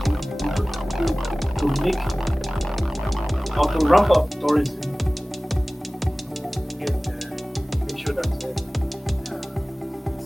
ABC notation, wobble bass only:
X:1
M:4/4
L:1/8
Q:1/4=176
K:Fm
V:1 name="Wobble bass" clef=bass
F,,, z F,,,3 F,,,3 | F,,,3 F,,,3 F,,,2- | F,,, A,,,4- A,,, C,,2 | z8 |
z8 | z8 | z8 |]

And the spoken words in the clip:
think we need to improve to make or to ramp up tourism and uh, make sure that uh, Yeah.